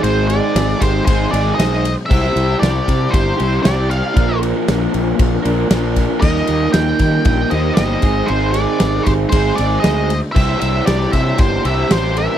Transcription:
Already playing: overdriven electric guitar G#2 D#3 G#3 C4 D#4 G#4, tonewheel organ G#3 D#4 C5
0.02 fingered electric bass G#1, lead electric guitar G#4 C5, ride
0.28 lead electric guitar G#4 D5, ride
0.55 fingered electric bass G#1, snare, ride
0.69 snare
0.79 fingered electric bass G#1, lead electric guitar G4 C5, kick, ride
1.05 fingered electric bass G#1, overdriven electric guitar G#2 D#3 G#3 C4 D#4, lead electric guitar G#4 C5, kick, ride
1.09 overdriven electric guitar G#4
1.31 fingered electric bass G#1, overdriven electric guitar G#2 D#3 G#3 C4 D#4 G#4, lead electric guitar G#4 D5, ride
1.55 fingered electric bass B1, lead electric guitar C5 D#5
1.59 snare, ride
1.73 snare
1.85 ride
2.06 overdriven electric guitar C3 G3, lead electric guitar E5
2.10 fingered electric bass C2, tonewheel organ G#3 F4 C#5, overdriven electric guitar C4 E4 G4, lead electric guitar C5, kick, crash
2.24 tonewheel organ G3 E4 C5, snare
2.36 fingered electric bass C2, ride
2.60 fingered electric bass C2, lead electric guitar G4 D5, snare, ride
2.88 fingered electric bass C3, kick, ride
3.11 fingered electric bass G1, lead electric guitar G4 C5, kick, ride
3.38 fingered electric bass C2, overdriven electric guitar C3 G3 C4 E4 G4, ride
3.63 fingered electric bass C2, overdriven electric guitar C3 G3 C4 E4 G4, lead electric guitar G4 D5, snare, ride
3.89 lead electric guitar D5 F5, ride
4.14 fingered electric bass A#1, overdriven electric guitar A#2 D3 F3 A#3 D4 A#4, tonewheel organ F3 D4 A#4, kick, ride
4.43 ride
4.68 fingered electric bass A#1, snare, ride
4.94 fingered electric bass A#1, ride
5.19 fingered electric bass A#1, kick, ride
5.43 fingered electric bass A#1, overdriven electric guitar A#2 D3 F3 A#3 D4 A#4, ride
5.69 fingered electric bass A#1, overdriven electric guitar A#2 D3 F3 A#3 D4 A#4, snare, ride
5.96 kick, ride
6.21 fingered electric bass D#2, overdriven electric guitar D#3 G3 A#3 D#4 G4, tonewheel organ G3 D#4 A#4, lead electric guitar A#4 D#5, kick, crash
6.35 snare
6.47 fingered electric bass D#2, ride
6.73 fingered electric bass D#2, lead electric guitar D#5 G5, snare, ride
6.99 fingered electric bass D#3, kick, ride
7.25 fingered electric bass A#1, lead electric guitar D#5 G5, kick, ride
7.50 fingered electric bass D#2, overdriven electric guitar D#3 G3 A#3 D#4 G4, lead electric guitar C5 D#5, ride
7.75 fingered electric bass G1, overdriven electric guitar D#3 G3 A#3 D#4 G4, lead electric guitar C5 D#5, snare, ride
7.89 snare
8.01 fingered electric bass G#1, overdriven electric guitar G#3 C4 D#4 G#4, tonewheel organ G#3 D#4 C5, kick, ride
8.26 fingered electric bass G#1, lead electric guitar G#4 C5, ride
8.51 lead electric guitar G#4 D5, ride
8.80 fingered electric bass G#1, snare, ride
9.03 fingered electric bass G#1, lead electric guitar G4 C5, kick, ride
9.29 fingered electric bass G#1, overdriven electric guitar G#3 C4 D#4, lead electric guitar G#4 C5, kick, ride
9.34 overdriven electric guitar G#4
9.56 fingered electric bass G#1, overdriven electric guitar C4 D#4 G#4, lead electric guitar G#4 D5, ride
9.60 overdriven electric guitar G#3
9.80 lead electric guitar C5 D#5, snare, ride
9.85 fingered electric bass D2
10.10 ride
10.32 fingered electric bass C2, overdriven electric guitar C3 E3 G3, lead electric guitar C5 E5, kick, crash
10.36 tonewheel organ G3 E4 C5, overdriven electric guitar C4 G4
10.59 fingered electric bass C2, lead electric guitar C5 E5, ride
10.86 fingered electric bass C2, lead electric guitar G4 D5, snare, ride
11.13 fingered electric bass C3, lead electric guitar C5 E5, kick, ride
11.38 fingered electric bass G1, lead electric guitar G4 C5, kick, ride
11.64 fingered electric bass C2, overdriven electric guitar C3 E3 G3 C4 G4, lead electric guitar C5 E5, ride
11.89 fingered electric bass A1, overdriven electric guitar C3 E3 G3 C4 G4, lead electric guitar G4 C5, snare, ride
12.04 snare
12.17 lead electric guitar A#4 E5, ride

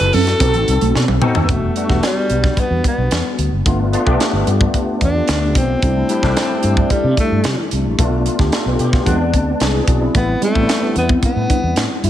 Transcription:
Already playing: tine electric piano C4 E4 F#4 A4, alto saxophone B4
0.00 fretless electric bass F#1, closed hi-hat
0.13 fretless electric bass F#2, clean electric guitar C4, alto saxophone A4, open hi-hat
0.27 snare, closed hi-hat
0.40 fretless electric bass B1, clean electric guitar B3, tine electric piano C4 D#4 F#4 G4, kick, closed hi-hat
0.48 tine electric piano A4
0.54 fretless electric bass A1, muted clean electric guitar stroke, closed hi-hat
0.68 fretless electric bass C2, closed hi-hat
0.81 fretless electric bass B1, clean electric guitar A3, closed hi-hat
0.95 fretless electric bass B2, snare
1.08 fretless electric bass B1, high tom
1.21 clean electric guitar B3, tine electric piano C4 D#4 F#4 A4, mid tom
1.35 fretless electric bass D#2, floor tom
1.44 tine electric piano G3, alto saxophone B3
1.48 fretless electric bass E1, alto saxophone A3, tine electric piano B3 D4 F#4, kick, closed hi-hat
1.76 tine electric piano G3 B3 D4 F#4, closed hi-hat
1.89 fretless electric bass E1, tine electric piano G3 B3 D4 F#4, kick, snare
2.03 alto saxophone G3, snare, closed hi-hat
2.30 fretless electric bass B1, closed hi-hat
2.44 kick, snare
2.57 alto saxophone B3, muted fretless electric bass stroke, kick, closed hi-hat
2.70 fretless electric bass E2
2.84 alto saxophone B3, kick, closed hi-hat
2.98 fretless electric bass B1
3.11 fretless electric bass E2, snare, closed hi-hat
3.38 fretless electric bass D2, closed hi-hat
3.52 fretless electric bass F#1
3.66 fretless electric bass G1, tine electric piano A3 B3 D4 F4, kick, closed hi-hat
3.92 tine electric piano A3 B3 D4 F4, closed hi-hat
4.05 fretless electric bass B1, tine electric piano A3 B3 D4 G4, kick
4.20 snare, closed hi-hat
4.33 fretless electric bass G1
4.47 fretless electric bass G2, closed hi-hat
4.61 kick
4.74 kick, closed hi-hat
5.01 fretless electric bass E2, alto saxophone D4, kick, closed hi-hat
5.28 fretless electric bass D2, snare, closed hi-hat
5.55 fretless electric bass B1, alto saxophone C4, kick, closed hi-hat
5.82 fretless electric bass C2, tine electric piano G3 A3 D4 E4, kick, closed hi-hat
6.09 tine electric piano G3 A3 D4 E4, closed hi-hat
6.22 fretless electric bass C2, tine electric piano G3 A3 D4 G4, kick, snare
6.37 snare, closed hi-hat
6.63 fretless electric bass G2, closed hi-hat
6.77 kick
6.90 alto saxophone G3, muted fretless electric bass stroke, kick, closed hi-hat
7.04 fretless electric bass C3
7.17 alto saxophone A3, kick, closed hi-hat
7.31 fretless electric bass G2
7.44 fretless electric bass C3, snare, closed hi-hat
7.71 fretless electric bass C2, closed hi-hat
7.86 fretless electric bass A#1
7.98 fretless electric bass B1, tine electric piano A3 B3 D4 F4, kick, closed hi-hat
8.26 tine electric piano D4 F4, closed hi-hat
8.39 fretless electric bass D2, tine electric piano G4, kick, snare
8.52 tine electric piano F4 A4, snare, closed hi-hat
8.66 fretless electric bass B1, tine electric piano G4 B4
8.79 fretless electric bass B2, tine electric piano G4, closed hi-hat
8.92 tine electric piano D4 F4, kick, snare
9.05 fretless electric bass E2, tine electric piano G3 B3 C4 D4, kick, closed hi-hat
9.11 tine electric piano G#3
9.34 fretless electric bass D2, kick, closed hi-hat
9.60 fretless electric bass C2, tine electric piano G#4 B4, snare, closed hi-hat
9.74 tine electric piano E4 G#4
9.88 fretless electric bass B1, tine electric piano D4 F#4, kick, closed hi-hat
10.01 tine electric piano C4 E4
10.14 fretless electric bass A1, tine electric piano G3 B3 C4 E4, clean electric guitar A3, alto saxophone B3, kick, closed hi-hat
10.28 muted clean electric guitar stroke
10.41 tine electric piano G3 B3 C4 D4, clean electric guitar G3, alto saxophone A3, closed hi-hat
10.55 fretless electric bass A1, tine electric piano G3 B3 C4 E4, kick
10.69 snare, closed hi-hat
10.82 clean electric guitar B3
10.95 fretless electric bass E2, alto saxophone B3, muted clean electric guitar stroke, closed hi-hat
11.09 clean electric guitar B3, kick
11.23 alto saxophone B3, muted fretless electric bass stroke, kick, closed hi-hat
11.36 fretless electric bass A2
11.50 clean electric guitar D4, kick, closed hi-hat
11.63 fretless electric bass E2
11.76 fretless electric bass A2, snare, closed hi-hat
12.03 fretless electric bass G2, clean electric guitar E4, closed hi-hat

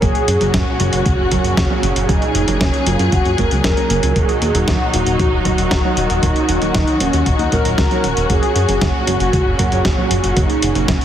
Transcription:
Already playing: string section A#2 C#4
0.02 analog synth bass F#1, string section C#3 F#3 F#4, clean electric guitar F#3 A#3 C#4 A#4, analog polysynth G#4, kick, closed hi-hat
0.15 closed hi-hat
0.28 analog synth bass F#2, closed hi-hat
0.41 analog synth bass F#1, clean electric guitar F#3 A#3 C#4 A#4, closed hi-hat
0.54 analog synth bass F#1, analog polysynth F#4, kick, snare, closed hi-hat
0.79 analog synth bass F#1, clean electric guitar F#3 A#3 C#4 A#4, closed hi-hat
0.93 analog synth bass F#1, closed hi-hat
1.06 analog synth bass C#2, analog polysynth F#4, kick, closed hi-hat
1.18 analog synth bass F#1
1.31 analog synth bass F#1, clean electric guitar F#3 A#3 C#4 A#4, kick, closed hi-hat
1.44 analog synth bass F#1, closed hi-hat
1.57 analog synth bass F#1, kick, snare, closed hi-hat
1.70 clean electric guitar F#3 A#3 C#4 C#5
1.83 analog synth bass F#1, closed hi-hat
1.96 analog synth bass F#1, closed hi-hat
2.09 analog synth bass F#1, clean electric guitar F#3 A#3 C#4 A#4, analog polysynth D#4, string section G#4, kick, closed hi-hat
2.22 closed hi-hat
2.35 analog synth bass F#1, closed hi-hat
2.47 analog synth bass F#1, clean electric guitar F#3 A#3 C#4 A#4, closed hi-hat
2.61 analog synth bass F#1, analog polysynth C#4, kick, snare, closed hi-hat
2.74 closed hi-hat
2.86 analog synth bass F#1, clean electric guitar F#3 A#3 C#4 A#4, analog polysynth F4, closed hi-hat
2.99 analog synth bass F#2, closed hi-hat
3.12 analog synth bass F#1, analog polysynth F#4, kick, closed hi-hat
3.25 analog synth bass F#2, closed hi-hat
3.38 analog synth bass F#1, clean electric guitar F#3 A#3 C#4 A#4, analog polysynth A#4, kick, closed hi-hat
3.51 analog synth bass C#2, clean electric guitar F#3 A#3 C#4 A#4, closed hi-hat
3.64 analog synth bass F#1, analog polysynth A#4, kick, snare, closed hi-hat
3.77 clean electric guitar F#3 A#3 C#4 C#5, closed hi-hat
3.90 analog synth bass F#1, closed hi-hat
4.03 analog synth bass C#2, closed hi-hat
4.16 analog synth bass D#1, string section D#3 D#4 F#4, clean electric guitar F#3 A#3 D#4 A#4, analog polysynth G#4, kick, closed hi-hat
4.29 closed hi-hat
4.42 analog synth bass D#2, closed hi-hat
4.55 analog synth bass D#1, clean electric guitar F#3 A#3 D#4 A#4, closed hi-hat
4.68 analog synth bass D#1, analog polysynth F#4, kick, snare, closed hi-hat
4.93 analog synth bass D#1, clean electric guitar F#3 A#3 D#4 A#4, closed hi-hat
5.06 analog synth bass D#1, closed hi-hat
5.19 analog synth bass A#1, analog polysynth F#4, kick, closed hi-hat
5.32 analog synth bass D#1
5.45 analog synth bass D#1, clean electric guitar F#3 A#3 D#4 A#4, kick, closed hi-hat
5.58 analog synth bass D#1, closed hi-hat
5.71 analog synth bass D#1, kick, snare, closed hi-hat
5.84 clean electric guitar F#3 A#3 D#4 C#5
5.97 analog synth bass D#1, closed hi-hat
6.10 analog synth bass D#1, closed hi-hat
6.23 analog synth bass D#1, clean electric guitar F#3 A#3 D#4 A#4, string section C#4, analog polysynth D#4, kick, closed hi-hat
6.36 closed hi-hat
6.49 analog synth bass D#1, closed hi-hat
6.61 analog synth bass D#1, clean electric guitar F#3 A#3 D#4 A#4, closed hi-hat
6.75 analog synth bass D#1, analog polysynth D#4, kick, snare, closed hi-hat
6.88 closed hi-hat
7.00 analog synth bass D#1, clean electric guitar F#3 A#3 D#4 A#4, analog polysynth C#4, closed hi-hat
7.13 analog synth bass D#2, closed hi-hat
7.26 analog synth bass D#1, analog polysynth D#4, kick, closed hi-hat
7.39 analog synth bass D#2, closed hi-hat
7.52 analog synth bass D#1, clean electric guitar F#3 A#3 D#4 A#4, analog polysynth A#4, kick, closed hi-hat
7.65 analog synth bass D#1, closed hi-hat
7.78 analog synth bass C#2, analog polysynth A#4, kick, snare, closed hi-hat
7.91 clean electric guitar F#3 A#3 D#4 C#5, closed hi-hat
8.04 analog synth bass D#1, closed hi-hat
8.17 analog synth bass D#1, closed hi-hat
8.29 analog synth bass F#1, string section A#2 C#3, clean electric guitar F#3 A#3 C#4 A#4, analog polysynth G#4, kick, closed hi-hat
8.43 closed hi-hat
8.56 analog synth bass F#2, closed hi-hat
8.68 analog synth bass F#1, clean electric guitar F#3 A#3 C#4 A#4, closed hi-hat
8.81 analog synth bass F#1, analog polysynth F#4, kick, snare, closed hi-hat
9.07 analog synth bass F#1, clean electric guitar F#3 A#3 C#4 A#4, closed hi-hat
9.20 analog synth bass F#1, closed hi-hat
9.33 analog synth bass C#2, analog polysynth F#4, kick, closed hi-hat
9.46 analog synth bass F#1
9.59 analog synth bass F#1, clean electric guitar F#3 A#3 C#4 A#4, kick, closed hi-hat
9.72 analog synth bass F#1, closed hi-hat
9.85 analog synth bass F#1, kick, snare, closed hi-hat
9.97 clean electric guitar F#3 A#3 C#4 C#5
10.11 analog synth bass F#1, closed hi-hat
10.24 analog synth bass F#1, closed hi-hat
10.37 analog synth bass F#1, clean electric guitar F#3 A#3 C#4 A#4, analog polysynth D#4, kick, closed hi-hat
10.50 closed hi-hat
10.62 analog synth bass F#1, closed hi-hat
10.75 analog synth bass F#1, clean electric guitar F#3 A#3 C#4 A#4, closed hi-hat
10.88 analog synth bass F#1, analog polysynth C#4, kick, snare, closed hi-hat
11.01 closed hi-hat

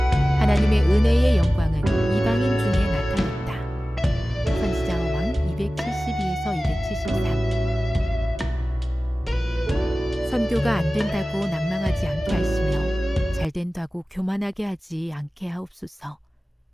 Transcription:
Already playing: grand piano A3 B3 D4 E4 F#4, horn section E4 F#4 B4, lead electric guitar F#5
0.12 upright bass C#2, kick, closed hi-hat
0.56 lead electric guitar D5, snare, closed hi-hat
1.43 upright bass G#1, kick, closed hi-hat
1.83 grand piano G3 B3, horn section E4 F#4 A4, lead electric guitar C#5, kick, closed hi-hat
1.87 upright bass A1, grand piano C#3 E4
1.92 grand piano F#4
2.73 upright bass A1, kick, closed hi-hat
3.17 upright bass B1, snare, closed hi-hat
3.98 lead electric guitar E5
4.04 upright bass A#1, lead electric guitar D5, kick, closed hi-hat
4.44 upright bass B1, grand piano A3 C#4, lead electric guitar E5, kick, closed hi-hat, crash
4.49 grand piano D4 E4 F#4
4.90 closed hi-hat
5.34 upright bass D2, closed hi-hat
5.77 lead electric guitar F#5, cross-stick, closed hi-hat
6.21 closed hi-hat
6.64 upright bass G#1, lead electric guitar E5, kick, closed hi-hat
7.05 grand piano G3 B3, lead electric guitar E5, closed hi-hat
7.09 upright bass A1, grand piano C#4 E4
7.13 grand piano F#4
7.51 closed hi-hat
7.95 upright bass A1, kick, closed hi-hat
8.39 upright bass B1, cross-stick, closed hi-hat
8.82 closed hi-hat
9.27 upright bass A#1, lead electric guitar B4, closed hi-hat
9.66 upright bass B1, grand piano A3 B3, kick, closed hi-hat
9.71 grand piano D4 E4, lead electric guitar D5
9.75 grand piano F#4
10.13 closed hi-hat
10.56 upright bass D2, lead electric guitar C#5, closed hi-hat
10.99 lead electric guitar E5, cross-stick, closed hi-hat
11.42 closed hi-hat
11.86 upright bass G#1, kick, closed hi-hat
11.91 lead electric guitar D5
12.27 grand piano G3 B3, closed hi-hat
12.31 upright bass A1, grand piano C#3 E4, lead electric guitar C#5
12.35 grand piano F#4
12.72 closed hi-hat
13.16 upright bass A1, kick, closed hi-hat

